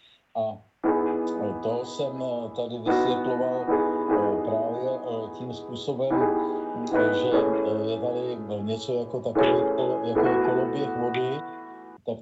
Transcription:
upright piano
0.83 E3 B3 D#4 G#4
2.86 E3 B3 D#4 F#4
3.67 E3 B3 D#4 G#4
4.08 E3 B3 D#4 G#4
6.10 E3 B3 D#4 G4
6.20 G#4
6.91 E3 B3 D#4
6.95 B4
7.31 E3 A3 C#4 G#4
9.35 E3 A3 C#4 G#4
10.15 E3 A3 B3 E4
10.25 F#4

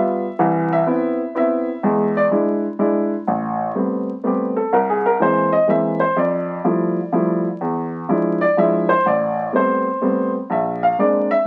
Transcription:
upright piano
Already playing: G3 B3 F4 E5
0.39 C2 E3
0.73 E5
0.86 B3 C4 E4
1.35 B3 C4 E4 E5
1.83 E2 G#3
2.17 D5
2.31 G#3 D4 E4
2.79 G#3 D4 E4
3.27 A1
3.75 G3 A3 B3 C4
4.24 G3 A3 B3 C4 G4
4.57 A4
4.73 C2 A#4
4.90 G#4
5.06 A#4
5.20 E3 G#3 A#3 C4 C5
5.52 D#5
5.68 E3 G#3 A#3 C4 E5
6.00 C5
6.16 F2 D5
6.64 F3 G3 A3 E4
7.12 F3 G3 A3 E4
7.61 E2
8.09 F3 G#3 D4 E4
8.41 D5
8.57 F3 G#3 D4 E4 E5
8.89 C5
9.06 A1 D5
9.53 G3 A3 B3 C4 C5
10.01 G3 A3 B3 C4
10.50 A#1 E5
10.83 F5
10.99 G#3 A#3 C4 D4 D5
11.31 E5

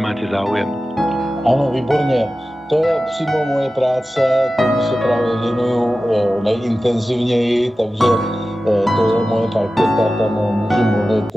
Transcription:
grand piano
Already playing: B2 G#3 B3 E4
0.46 G#3 B3 E4 A5
0.96 C#2 E3 C#4 E4 G#5
1.91 F#5
2.83 E5
3.28 F#5
4.16 E5
4.58 A1 E3 C#4 E4 D#5
5.01 C#5
8.00 G#1 E3 E4 C#6
8.86 G#1 E3 E4 B5
9.77 A1 E3 C#4 F#4 A5
10.69 A1 E3 C#4 F#4 F#5

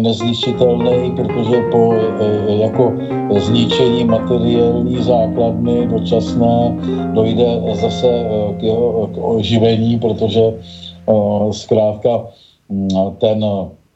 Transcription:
hollow-body jazz guitar
0.20 F4
0.43 G#4
0.54 F2
0.80 A#4
0.91 C3 G#4
1.18 C#3
1.29 D3 G#4
1.46 A4
1.53 A#4
1.67 F3
1.90 F#3 F4
2.01 G2 A#3 C#4
2.27 C#4
2.38 G2
2.62 C#4
2.74 C3 A#3 C#4
2.99 C#4
3.10 C3 G4
3.36 G#4
3.46 F2 C4 D#4
3.71 A#4
3.82 F2
4.09 C5
4.17 F2 C4
4.43 D#4
4.54 F2 C4
4.94 F2 C4 D#4
5.21 D#4
5.35 F2
5.65 D#4
5.79 F2 C4
6.11 D#4
6.27 F2 C4
6.61 D#4
6.78 F2
6.83 C4
6.88 G4
6.93 G#4
6.98 F5
7.67 G#4
7.72 C5
7.78 F5

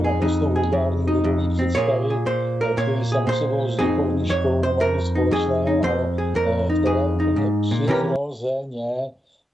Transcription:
hollow-body jazz guitar
Already playing: F2 D#4
0.04 G#4
0.22 F2 D#4
0.56 G#4
0.73 F2
1.07 D#4
1.24 F2
1.59 C4
1.75 A#2 A#3 F4 G#4 C#5
2.10 G#4
2.26 A#2 C5
2.61 A#4
2.77 A#2 C#5
3.12 G#4
3.27 A#2 C5
3.79 F2 C4 D#4 G#4
4.30 F2 C#5
4.63 C5
4.80 F2 A#4
5.15 D#4
5.31 F2 G#4
5.67 D#4
5.83 F2 C5
6.18 G#4
6.35 F2 A#4
6.70 D#4
6.86 F2 G#4
7.20 D#4
7.36 G#2
7.71 A#2
7.88 C3 E3 C#4 G4 A#4

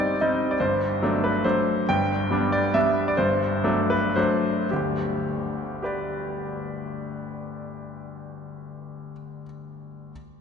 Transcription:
grand piano
Already playing: G3 C4 D#4 D5
0.21 G3 C4 D#4 D#5
0.51 D5
0.60 G1 G2 C5
1.02 F#3 A3 D4
1.24 B4
1.44 F#3 A3 D4 C5
1.89 G1 G2 G5
2.31 G3 B3 D4
2.52 D5
2.74 G3 B3 D4 E5
3.08 D5
3.17 G1 G2 C5
3.64 F#3 A3 D4
3.90 B4
4.16 F#3 A3 D4 C5
4.71 G1 D2 G4
5.82 G4 B4 D5

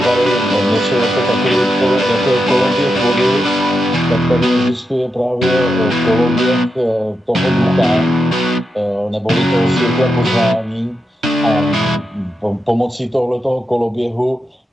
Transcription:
overdriven electric guitar
0.02 G3 B3 D4
0.06 B4
0.26 B3 B4
0.30 D4
0.50 G3 B3 D4 B4
0.75 B3 B4
0.79 D4
0.99 G3 B3 D4 B4
1.24 B3 B4
1.28 D4
1.51 G3 B3 D4
1.55 B4
1.98 G3 B3 D4
2.03 B4
2.22 B3 B4
2.26 D4
2.47 G3 B3 D4
2.51 B4
2.71 B3 B4
2.76 D4
2.95 G3 B3 D4
2.99 B4
3.19 B3 B4
3.24 D4
3.44 G3 B3 D4 B4
3.93 E2 B2 E3
4.42 B2 F#3 B3
5.42 F#2 C#3 F#3
5.90 E2 B2 E3
6.37 B2 F#3 B3
7.35 F#2 C#3 F#3
7.82 E2 B2 E3
8.31 B2 F#3 B3
9.30 F#2 C#3 F#3
9.77 E2 B2 E3
10.25 B2 F#3 B3
11.24 D3 A3 D4
11.73 E2 B2 E3 G#3 B3 E4

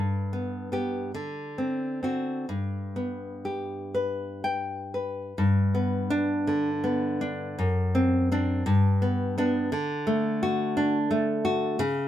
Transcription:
nylon-string guitar
Already playing: G2
0.33 B3
0.72 B3 G4
1.14 D3
1.58 C4
2.03 C4 F#4
2.49 G2
2.96 B3
3.45 G4
3.94 B4
4.44 G5
4.94 B4
5.38 G2
5.75 B3
6.10 D4
6.47 D3
6.84 B3
7.21 D4
7.59 F#2
7.95 C4
8.32 C4 D4
8.66 G2
9.02 B3
9.38 B3 D4
9.72 D3
10.07 A3
10.43 F#4
10.77 D4
11.11 A3
11.45 F#4
11.79 C#3

